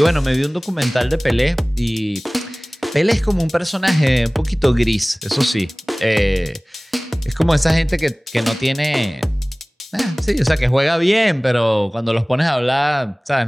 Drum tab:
CC |x---------------|----------------|----------------|----------------|
HH |x-xxx-o-x-xxx-x-|x-xxx-o-x-xxx-x-|x-xxx-o-x-xxx-x-|x-xxx-o-x-xxx-x-|
SD |--------o-------|-------oo----o--|--------o-------|-------oo----o--|
BD |o---------o--o--|o---------------|o---------o--o--|o---------------|

CC |----------------|----------------|----------------|
HH |x-xxx-o-x-xxx-x-|x-xxx-o-x-xxx-x-|x-xxx-o-x-xxx-x-|
SD |--------o-------|-------oo----o--|--------o-------|
BD |o---------o--o--|o---------------|o---------o--o--|